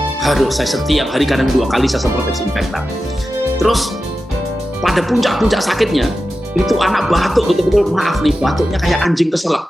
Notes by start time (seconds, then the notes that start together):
Already playing: C3 F3 A3 C4 D4 A4 A5
0.05 muted clean electric guitar stroke, closed hi-hat, tambourine
0.20 C2 F4 A4 D5, closed hi-hat
0.33 muted clean electric guitar stroke, kick, snare, tambourine, muted conga, high conga
0.37 clap
0.48 C2, muted clean electric guitar stroke, closed hi-hat, muted conga
0.62 F4 A4 C5, open hi-hat, high conga, low conga
0.76 D2 F4 A4 D5, closed hi-hat
0.90 F4 A4 C5, kick, closed hi-hat, tambourine, muted conga
1.05 muted clean electric guitar stroke, closed hi-hat, muted conga
1.19 D2 G4 G5, muted clean electric guitar stroke, closed hi-hat, tambourine
1.34 F4 A4 C5, snare, closed hi-hat, high conga
1.48 C2 F4 A4 C5, kick, snare, clap, tambourine, muted conga
1.62 muted clean electric guitar stroke, closed hi-hat, high conga
1.76 C#2, muted clean electric guitar stroke, closed hi-hat, tambourine, low conga
1.91 F4 A4 D5, closed hi-hat
2.02 D2 F3 C4 D4 F4 A4 F5, kick, closed hi-hat, tambourine, muted conga, low conga
2.06 D5
2.20 closed hi-hat, muted conga
2.32 muted clean electric guitar stroke, closed hi-hat, tambourine
2.47 C2 F4 A4 D5, closed hi-hat
2.60 muted clean electric guitar stroke, kick, snare, clap, tambourine, high conga
2.74 D2 E4 E5, muted clean electric guitar stroke, closed hi-hat, muted conga
2.88 F4 A4 C5, open hi-hat, high conga, low conga
3.02 C2 D4 F4 A4 C5 D5, closed hi-hat
3.16 C4 C5, muted clean electric guitar stroke, kick, closed hi-hat, tambourine, muted conga
3.30 muted clean electric guitar stroke, closed hi-hat
3.44 C2 F4 A4 C5, closed hi-hat, tambourine
3.60 F4 A4 D5, snare, closed hi-hat, high conga
3.74 muted clean electric guitar stroke, kick, snare, clap, tambourine, muted conga
3.88 F4 A4 D5, closed hi-hat, muted conga, high conga
4.01 G#1 F4 A4 C5, closed hi-hat, tambourine, low conga
4.16 muted clean electric guitar stroke, closed hi-hat
4.29 A1 G3 C4 D4 G4 B4 C5, kick, closed hi-hat, tambourine, muted conga, low conga
4.45 closed hi-hat
4.58 muted clean electric guitar stroke, closed hi-hat, tambourine
4.73 G1 D4 G4 D5, closed hi-hat
4.87 muted clean electric guitar stroke, kick, snare, clap, tambourine, high conga
5.01 G1, muted clean electric guitar stroke, closed hi-hat, muted conga
5.14 D4 G4 C5, open hi-hat, high conga, low conga
5.30 A1 D4 G4 D5, closed hi-hat
5.41 D4 G4 C5, kick, closed hi-hat, tambourine, muted conga
5.58 muted clean electric guitar stroke, closed hi-hat, muted conga
5.72 A1, muted clean electric guitar stroke, closed hi-hat, tambourine
5.86 D4 G4 C5, snare, closed hi-hat, high conga
5.99 G1 D4 G4 C5, kick, snare
6.03 clap, tambourine
6.15 muted clean electric guitar stroke, closed hi-hat, muted conga, high conga
6.28 G#1, muted clean electric guitar stroke, closed hi-hat, tambourine, low conga
6.42 D4 G4 D5, closed hi-hat
6.57 A1 G3 C4 D4 E4 G4 B4 D5, kick, closed hi-hat, tambourine, muted conga, low conga
6.73 closed hi-hat
6.85 muted clean electric guitar stroke, closed hi-hat, tambourine
6.99 G1 D4 G4 D5, closed hi-hat
7.14 muted clean electric guitar stroke, kick, snare, clap, tambourine, muted conga, high conga
7.29 C2, muted clean electric guitar stroke, closed hi-hat, muted conga
7.42 D4 G4 C5, open hi-hat, tambourine, high conga, low conga
7.56 A1 D4 G4 C5, closed hi-hat
7.71 muted clean electric guitar stroke, kick, closed hi-hat, tambourine
7.85 A2, muted clean electric guitar stroke, closed hi-hat, muted conga
7.99 D4 G4 C5, closed hi-hat, tambourine
8.14 A2 D4 G4 D5, kick, snare, closed hi-hat, high conga
8.27 muted clean electric guitar stroke, kick, snare, tambourine, muted conga
8.41 D2 D4 G4 D5, high tom, muted conga, high conga
8.57 E2 D4 G4 C5, mid tom, tambourine, low conga
8.71 C#2, muted clean electric guitar stroke, floor tom
8.85 D2 F3 A3 C4 D4 E4 G#4 A4 B4 A5, kick, closed hi-hat, muted conga, low conga
8.96 F4 A4 C5, closed hi-hat
9.00 muted conga